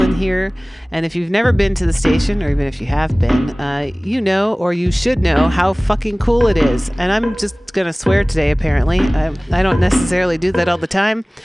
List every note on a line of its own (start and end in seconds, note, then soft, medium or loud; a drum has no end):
0.00 0.74 E1 loud
0.72 0.95 B1 loud
0.93 1.13 E1 loud
1.44 1.55 E2 loud
1.55 1.77 E1 loud
1.76 1.85 B1 loud
1.86 2.08 E1 loud
2.06 2.17 E2 loud
2.06 snare loud
2.17 2.39 E1 loud
2.38 2.47 F1 loud
2.47 2.87 F1 loud
2.47 closed hi-hat medium
2.79 closed hi-hat medium
2.89 3.09 F1 loud
3.10 3.20 F2 loud
3.10 closed hi-hat medium
3.21 3.84 F1 loud
3.21 closed hi-hat medium
3.30 snare loud
3.62 closed hi-hat medium
3.83 4.42 F2 medium
3.83 closed hi-hat medium
4.04 closed hi-hat medium
4.13 closed hi-hat medium
4.45 closed hi-hat medium
4.75 closed hi-hat medium
4.86 5.15 F1 loud
4.86 closed hi-hat medium
5.17 5.59 C2 loud
5.28 closed hi-hat medium
5.37 snare loud
5.37 closed hi-hat medium
5.58 5.70 F2 loud
5.58 closed hi-hat medium
5.69 5.78 C2 loud
5.79 5.98 E1 loud
5.79 closed hi-hat medium
6.11 closed hi-hat medium
6.20 6.40 E1 loud
6.41 6.51 E1 loud
6.41 cross-stick loud
6.41 closed hi-hat medium
6.52 7.36 E1 loud
6.52 closed hi-hat medium
6.61 snare loud
6.93 closed hi-hat medium
7.14 closed hi-hat medium
7.23 cross-stick loud
7.34 7.57 B1 loud
7.34 closed hi-hat medium
7.44 closed hi-hat medium
7.55 7.75 E1 loud
7.76 closed hi-hat medium
8.06 8.17 E2 loud
8.06 cross-stick loud
8.06 closed hi-hat medium
8.17 8.39 E1 loud
8.17 closed hi-hat medium
8.38 8.47 B1 loud
8.48 8.67 E1 loud
8.59 closed hi-hat medium
8.68 8.79 B1 loud
8.68 closed hi-hat medium
8.79 8.89 E1 loud
8.89 9.09 E1 loud
8.89 open hi-hat medium
9.00 snare medium
9.10 9.49 F1 loud
9.10 closed hi-hat medium
9.10 crash loud
9.41 closed hi-hat medium
9.51 9.71 F1 loud
9.72 9.82 F2 loud
9.72 cross-stick loud
9.72 closed hi-hat medium
9.83 10.46 F1 loud
9.83 closed hi-hat medium
9.92 snare loud
10.24 closed hi-hat medium
10.45 10.87 F2 loud
10.45 closed hi-hat medium
10.54 cross-stick loud
10.66 closed hi-hat medium
10.75 closed hi-hat medium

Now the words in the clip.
in here, and if you've never been to the station, or even if you have been, uh, you know or you should know how fucking cool it is. And I'm just gonna swear today. Apparently, I, I don't necessarily do that all the time,